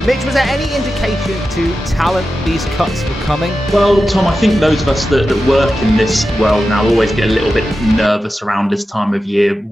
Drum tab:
CC |x---x-x-x---x---|x---x---x---x---|x---x---x-------|x---x---x---x---|
SD |----o-------o---|----o-------o---|----o-------o---|----o-------o---|
T1 |----------------|----------------|-------------o--|----------------|
T2 |----------------|----------------|--------------o-|----------------|
FT |----------------|----------------|---------------o|----------------|
BD |o-----o-------o-|o-------o-o---o-|o-------o-o-----|o-------o-o---o-|

CC |x---x---x---x---|
SD |----o-------o---|
T1 |----------------|
T2 |----------------|
FT |----------------|
BD |o-------o-o---o-|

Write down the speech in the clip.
Mitch, was there any indication to talent that these cuts were coming? Well, Tom, I think those of us that, that work in this world now always get a little bit nervous around this time of year.